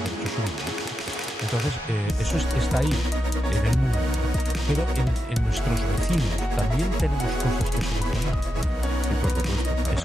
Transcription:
Already playing: F#3 A#3 C#4 E4 G#4 C#5 F#5, riser
0.06 kick, snare, closed hi-hat
0.16 F#3 A#3 C#4 E4 G#4
0.26 A#3 E4 G#4 C#5 A#5, snare, closed hi-hat
0.47 A#3 E4 G#4 C#5, kick, snare, closed hi-hat
0.58 snare
0.66 F#3 A#3 C#4 E4 G#4, snare, closed hi-hat
0.78 snare
0.87 A#3 E4 G#4 C#5, kick, snare, closed hi-hat
0.99 snare
1.07 F#3 A#3 C#4 E4 G#4, snare, closed hi-hat
1.13 closed hi-hat
1.19 snare, closed hi-hat
1.24 F#3, closed hi-hat
1.28 A#3 C#4 E4 G#4 C#5 F#5, kick, snare, closed hi-hat
1.39 snare
1.48 F#3 A#3 C#4 E4 G#4 C#5 F#5, snare, closed hi-hat
1.60 snare
2.10 B1 B3 D#4 A#4 C#5 D#5 F#5, kick, closed hi-hat, crash, impact
2.30 C#4 C#5, closed hi-hat
2.51 closed hi-hat
2.71 B1 B3 D#4 A#4 B4 C#5 A#5, closed hi-hat
2.77 closed hi-hat
2.82 closed hi-hat
2.87 closed hi-hat
2.91 snare, closed hi-hat
3.12 D#4 D#5, closed hi-hat
3.32 closed hi-hat
3.43 C#4 C#5
3.53 open hi-hat
3.73 B1 F#4 F#5, kick, closed hi-hat
3.93 D#4 D#5, closed hi-hat
4.14 closed hi-hat
4.34 B1 B3 D#4 A#4 C#5 D#5 A#5, closed hi-hat
4.40 closed hi-hat
4.46 closed hi-hat
4.50 closed hi-hat
4.55 snare, closed hi-hat
4.75 F#4 F#5, closed hi-hat
4.96 closed hi-hat
5.07 E4 E5, kick
5.16 open hi-hat
5.36 F#1 A#3 E4 F#4 G#4 C#5 F#5, kick, closed hi-hat
5.57 E4 E5, closed hi-hat
5.77 closed hi-hat
5.97 F#1 A#3 D#4 E4 G#4 C#5 D#5 A#5, closed hi-hat
6.03 closed hi-hat
6.09 closed hi-hat
6.13 closed hi-hat
6.18 snare
6.38 F#4 F#5, closed hi-hat
6.59 closed hi-hat
6.70 E4 E5
6.79 open hi-hat
7.00 E1 B3 E4 G#4 C#5 F#5 G#5, kick, closed hi-hat
7.20 F#4 F#5, closed hi-hat
7.40 closed hi-hat
7.61 E1 B3 E4 G#4 C#5 G#5 B5, closed hi-hat
7.66 closed hi-hat
7.72 closed hi-hat
7.77 closed hi-hat
7.81 snare, closed hi-hat
8.01 B4 B5, closed hi-hat
8.13 E1 B3 E4 G#4 C#5 E5, snare
8.22 closed hi-hat
8.33 D#5 D#6, kick
8.42 open hi-hat
8.62 B1 B3 D#4 D#5, kick, closed hi-hat
8.83 C#4 C#5, closed hi-hat
9.04 closed hi-hat
9.24 B1 B3 D#4 A#4 B4 C#5 A#5, closed hi-hat
9.30 closed hi-hat
9.35 closed hi-hat
9.40 closed hi-hat
9.44 snare, closed hi-hat
9.65 D#4 D#5, closed hi-hat
9.85 closed hi-hat
9.97 C#4 C#5

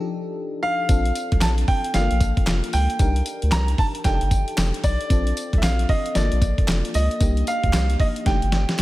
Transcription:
Already playing: F3 D4 D#4 G4 A4
0.63 F5
0.89 A#1 C4 D4 F4 A4, kick, closed hi-hat, tambourine
1.05 closed hi-hat
1.15 closed hi-hat, tambourine
1.32 C2, kick, closed hi-hat
1.41 A#1 A5, snare, clap, closed hi-hat, tambourine
1.58 closed hi-hat
1.68 G5, kick, open hi-hat
1.84 closed hi-hat
1.94 G1 A3 D4 F4 A4 F5, snare, closed hi-hat, tambourine
2.00 A#3
2.11 A#1, closed hi-hat
2.21 kick, closed hi-hat, tambourine
2.37 kick, closed hi-hat
2.47 F1, snare, clap, closed hi-hat, tambourine
2.64 closed hi-hat
2.73 C#2 G5, open hi-hat, tambourine
2.90 closed hi-hat
2.99 C2 D4 D#4 G4 A#4, kick, closed hi-hat, tambourine
3.16 closed hi-hat
3.26 closed hi-hat, tambourine
3.42 D2, closed hi-hat
3.52 C2 A#5, snare, clap, closed hi-hat, tambourine
3.68 closed hi-hat
3.78 A5, kick, open hi-hat
3.95 closed hi-hat
4.04 F1 D4 D#4 G4 A4 G5, kick, snare, closed hi-hat, tambourine
4.21 G1, closed hi-hat
4.31 kick, closed hi-hat, tambourine
4.48 closed hi-hat
4.57 F1, snare, clap, closed hi-hat, tambourine
4.74 closed hi-hat
4.83 B1 D5, kick, open hi-hat, tambourine
5.01 closed hi-hat
5.10 A#1 C4 D4 F4 A4, kick, closed hi-hat, tambourine
5.27 closed hi-hat
5.37 closed hi-hat, tambourine
5.53 C2, kick, closed hi-hat
5.58 E5
5.63 A#1 F5, snare, clap, closed hi-hat, tambourine
5.79 closed hi-hat
5.89 D#5, kick, open hi-hat
6.06 closed hi-hat
6.15 G1 A#3 D4 F4 A4 D5, snare, closed hi-hat, tambourine
6.32 A#1, closed hi-hat
6.42 kick, closed hi-hat, tambourine
6.58 kick, closed hi-hat
6.68 F1, snare, clap, closed hi-hat, tambourine
6.85 closed hi-hat
6.94 C#2 D#5, open hi-hat, tambourine
7.11 closed hi-hat
7.20 C2 A#3 D4 D#4 G4, kick, closed hi-hat, tambourine
7.37 closed hi-hat
7.47 F5, closed hi-hat, tambourine
7.63 D2, kick, closed hi-hat
7.73 C2, snare, clap, closed hi-hat, tambourine
7.90 closed hi-hat
8.00 D#5, kick, open hi-hat
8.16 closed hi-hat
8.25 F1 A3 D4 D#4 G4 G5, kick, snare, closed hi-hat
8.42 G1, closed hi-hat
8.52 snare, closed hi-hat
8.69 snare, closed hi-hat

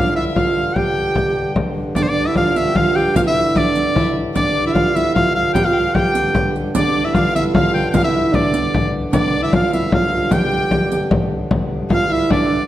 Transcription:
Already playing: G2 D3 F4 F5
0.16 E4 E5
0.35 F4 F5, frame drum
0.57 frame drum
0.76 G4 G5, frame drum
1.15 frame drum
1.35 frame drum
1.56 frame drum
1.95 G2 D3 D4 D5, riq, frame drum
2.03 C5
2.10 D4 D5
2.27 E4 E5
2.36 F4 F5, riq, frame drum
2.56 E5, riq
2.69 G5
2.75 F4 F5, frame drum
2.95 G4 G5, frame drum
3.14 F4 F5, riq, frame drum
3.25 E4 E5
3.55 D4 D5, riq, frame drum
3.75 riq
3.95 E4 E5, frame drum
4.16 frame drum
4.34 D4 D5, riq, frame drum
4.66 E4 E5
4.74 F4 F5, riq, frame drum
4.95 E4 E5, riq
5.14 F4 F5, frame drum
5.35 F4 F5, frame drum
5.54 G4 G5, riq, frame drum
5.64 F4 F5
5.73 G5
5.78 F5
5.94 G4 G5, frame drum
6.15 riq
6.35 riq, frame drum
6.55 riq, frame drum
6.74 G2 D3 D4 D5, riq, frame drum
7.04 E4 E5
7.14 F4 F5, riq, frame drum
7.35 E4 E5, riq
7.53 F4 F5, frame drum
7.74 G5, frame drum
7.90 F4 F5 G5, riq
7.95 F5, frame drum
8.02 E4 E5
8.32 D4 D5, riq, frame drum
8.54 riq
8.74 frame drum
8.94 frame drum
9.12 D4 D5, riq, frame drum
9.42 E4 E5
9.52 F4 F5, riq, frame drum
9.73 E4 E5, riq
9.92 F4 F5, frame drum
10.12 F4, frame drum
10.31 G4 G5, riq, frame drum
10.52 riq
10.71 riq, frame drum
10.91 riq, frame drum
11.11 frame drum
11.51 G2 D3, frame drum
11.71 frame drum
11.90 F4 F5, frame drum
11.94 F5
12.10 E4 E5
12.15 F5
12.19 E5
12.31 D4 D5, frame drum
12.51 frame drum

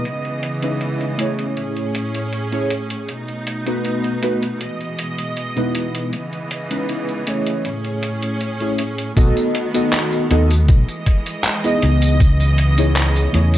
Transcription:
Already playing: D#5
0.04 C#3 E3 B3, closed hi-hat
0.25 closed hi-hat
0.43 closed hi-hat
0.62 G#3 C#4 D#4 E4 B4, closed hi-hat
0.81 closed hi-hat
1.01 closed hi-hat
1.18 A3 C#4 E4 G#4 C#5, closed hi-hat
1.39 closed hi-hat
1.57 A2 C#4 G#4, closed hi-hat
1.77 closed hi-hat
1.95 closed hi-hat
2.15 closed hi-hat
2.33 closed hi-hat
2.52 A3 C#4 E4 G#4 C#5, closed hi-hat
2.70 closed hi-hat
2.90 closed hi-hat
3.08 B2 A3 D#4, closed hi-hat
3.28 closed hi-hat
3.47 closed hi-hat
3.66 A3 B3 D#4 F#4 B4, closed hi-hat
3.85 closed hi-hat
4.04 closed hi-hat
4.22 A3 B3 D#4 F#4 B4, closed hi-hat
4.43 closed hi-hat
4.60 E3 G#3 D#5, closed hi-hat
4.81 closed hi-hat
4.99 closed hi-hat
5.18 closed hi-hat
5.37 closed hi-hat
5.56 B2 G#3 B3 D#4 E4 B4, closed hi-hat
5.75 closed hi-hat
5.95 closed hi-hat
6.12 C#3 E3 B3 D#5, closed hi-hat
6.33 closed hi-hat
6.51 closed hi-hat
6.70 G#3 C#4 D#4 E4 B4, closed hi-hat
6.89 closed hi-hat
7.09 closed hi-hat
7.26 A3 C#4 E4 G#4 C#5, closed hi-hat
7.46 closed hi-hat
7.65 A2 C#4 G#4, closed hi-hat
7.84 closed hi-hat
8.03 closed hi-hat
8.23 closed hi-hat
8.41 closed hi-hat
8.60 A3 C#4 E4 G#4 C#5, closed hi-hat
8.78 closed hi-hat
8.98 closed hi-hat
9.16 B1 D#3 A3 B3 D#4 F#4 A4 D#5, kick, closed hi-hat, tambourine
9.37 closed hi-hat, tambourine
9.55 closed hi-hat
9.74 B3 D#4 F#4 A4 D#5, closed hi-hat, tambourine
9.93 clap, closed hi-hat, tambourine
10.13 closed hi-hat, tambourine
10.30 D#2 B3 D#4 F#4 A4 D#5, closed hi-hat
10.50 closed hi-hat, tambourine
10.68 B1 E3 G#3 D#5, kick, closed hi-hat, tambourine
10.88 closed hi-hat, tambourine
11.06 kick, closed hi-hat
11.26 closed hi-hat, tambourine
11.44 clap, closed hi-hat, tambourine
11.64 B3 D#4 E4 G#4 D#5, closed hi-hat, tambourine
11.82 C#2, closed hi-hat
12.02 closed hi-hat, tambourine
12.20 C#3 E3 B3, kick, closed hi-hat, tambourine
12.40 closed hi-hat, tambourine
12.58 closed hi-hat
12.78 B3 D#4 E4 G#4 C#5, closed hi-hat, tambourine
12.96 clap, closed hi-hat, tambourine
13.16 closed hi-hat, tambourine
13.32 E2 A3 C#4 E4 G#4 C#5, closed hi-hat
13.54 closed hi-hat, tambourine

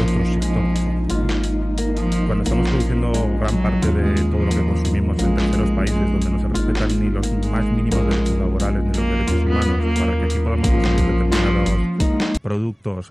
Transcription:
Already playing: A#1 F3 A#3 C#4 D#4 F4
0.08 closed hi-hat
0.41 F3 G#3, closed hi-hat
0.76 closed hi-hat
1.09 G#1 G#3 A#3 F4, closed hi-hat
1.15 D#4
1.29 snare
1.44 closed hi-hat
1.78 A#3, closed hi-hat
1.97 F3, closed hi-hat
2.12 closed hi-hat
2.45 A#1 F3 A#3, closed hi-hat
2.49 C#4 F4
2.65 snare
2.80 closed hi-hat
3.14 G#3, closed hi-hat
3.48 F#3, closed hi-hat
3.81 D#2 D#3 A#3 F4, closed hi-hat
3.85 C#4 F4
4.02 G#3
4.17 closed hi-hat
4.35 F3
4.50 A#3, closed hi-hat
4.85 closed hi-hat
5.16 A#1 F3 G#3 A#3, closed hi-hat
5.21 C#4 F4
5.38 snare
5.53 closed hi-hat
5.86 G#3, closed hi-hat
6.22 closed hi-hat
6.53 G#1 G#3 A#3 F4, closed hi-hat
6.59 D#4
6.75 snare
6.90 closed hi-hat
7.22 A#3, closed hi-hat
7.43 G#3, closed hi-hat
7.89 A#1 F3 G#3 A#3 C#4, closed hi-hat
7.95 F4
8.11 snare
8.26 closed hi-hat
8.59 G#3, closed hi-hat
8.94 A#3, closed hi-hat
9.26 D#2 F#3 F4 A#4, closed hi-hat
9.30 C#4 F4
9.50 B3
9.62 closed hi-hat
9.82 A#3
9.96 A#3, closed hi-hat
10.30 closed hi-hat
10.63 A#1 F3 A#3 C#4, kick, closed hi-hat
10.69 F4
10.84 snare
10.98 kick, closed hi-hat
11.32 F3 F4, snare, closed hi-hat
11.66 G#1, closed hi-hat
11.99 G#3 A#3 D#4, kick, closed hi-hat
12.04 D#4
12.20 snare
12.34 G#1

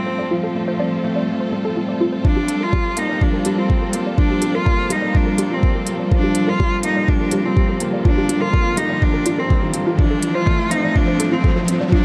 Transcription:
Already playing: F3 G3 A3 C4 F4 A4
0.06 C4
0.19 D5
0.30 F3 F4
0.44 A4
0.55 A3
0.68 C5
0.80 C4 D5
1.04 A3 F5
1.16 D5
1.28 F3
1.40 C5
1.52 A3 A4
1.65 A4
1.76 A3 F4
1.89 D5
2.00 C4 F4
2.12 C5
2.25 F3 D4 F4, kick, riser
2.36 G4
2.48 closed hi-hat
2.61 F4 A#4
2.73 G3 D5, kick
2.97 A#3 D#4 F5, closed hi-hat
3.09 D5
3.21 F3 D4, kick
3.34 A#4
3.45 G3 G4, closed hi-hat
3.58 C4 F4
3.70 G4, kick
3.82 A#4
3.93 A#3, closed hi-hat
4.07 D5
4.18 F3 D4 F4, kick
4.31 G4
4.42 G3, closed hi-hat
4.55 F4 A#4
4.66 A#3 D5, kick
4.90 G3 D#4 F5, closed hi-hat
5.02 D5
5.14 F3 D4, kick
5.27 A#4
5.38 G3 G4, closed hi-hat
5.51 C4 F4
5.63 A#3 G4, kick
5.75 A#4
5.87 F3, closed hi-hat
5.99 D5
6.11 F3 D4 F4, kick
6.24 G4
6.35 closed hi-hat
6.48 F4 A#4
6.60 G3 D5, kick
6.83 A#3 D#4 F5, closed hi-hat
6.97 D5
7.08 F3 D4, kick
7.20 A#4
7.31 G3 G4, closed hi-hat
7.44 C4 F4
7.57 G4, kick
7.69 A#4
7.80 A#3, closed hi-hat
7.93 D5
8.04 F3 D4 F4, kick
8.17 G4
8.29 G3, closed hi-hat
8.40 F4 A#4
8.53 A#3 D5, kick
8.77 G3 D#4 F5, closed hi-hat
8.90 D5
9.01 F3 D4, kick
9.14 A#4
9.25 D4 F4, closed hi-hat
9.38 C4 A#4
9.49 G3 G4, kick
9.63 A#4
9.74 F4, closed hi-hat
9.87 F4
9.98 F3 D4 F4, kick
10.11 A4
10.22 closed hi-hat
10.34 F4 C5
10.46 A3 D5, kick
10.71 C4 D#4 F5, closed hi-hat
10.84 D5
10.95 F3 D4, kick
11.08 C5
11.19 A3 A4, closed hi-hat
11.32 C4 F4
11.44 A4, kick
11.56 C5
11.68 C4, closed hi-hat
11.81 D5
11.92 F3 D4 F4, kick

